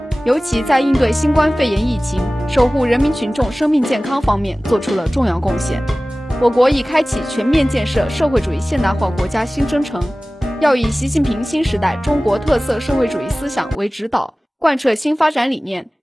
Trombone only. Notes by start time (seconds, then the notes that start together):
Already playing: D#4
0.14 D4
0.36 F4
0.96 D#4
1.79 D4
5.49 C4
6.31 A#3
6.72 C4
7.97 A#3
8.37 D#3
8.79 G3
9.01 F3
9.22 D#3
9.62 D3
10.03 G3
11.67 G#3
11.89 A#3
12.30 G#3
12.52 C4
12.91 D#4
13.33 C4